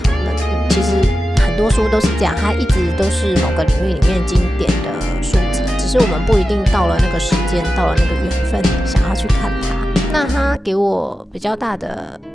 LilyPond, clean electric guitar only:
\new Staff \with { instrumentName = "Clean electric guitar" } { \time 4/4 \key c \minor \tempo 4 = 91 <d bes f' aes'>8 <bes f' aes'>8 <d bes f' aes'>8 <bes f' aes'>8 <d bes f' aes'>8 <bes f' aes'>8 <d bes f' aes'>8 <bes d' g'>8 | <ees bes d' g'>8 <bes d' g'>8 <ees bes d' g'>8 <bes d' g'>8 <ees bes d' g'>8 <bes d' g'>8 <ees bes d' g'>8 <bes d' g'>8 | <g b f' aes'>8 <b f' aes'>8 <g b f' aes'>8 <b f' aes'>8 <g b f' aes'>8 <f' aes'>8 <g b f' aes'>8 <b f' aes'>8 | <c bes ees' g'>8 <bes ees' g'>8 <c bes ees' g'>8 <bes ees' g'>8 <c bes ees' g'>8 <bes ees' g'>8 <c bes ees' g'>8 <bes ees' g'>8 | }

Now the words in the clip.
那其实很多书都是这样，它一直都是某个领域里面经典的书籍，只是我们不一定到了那个时间，到了那个缘分，想要去看它。那它给我比较大的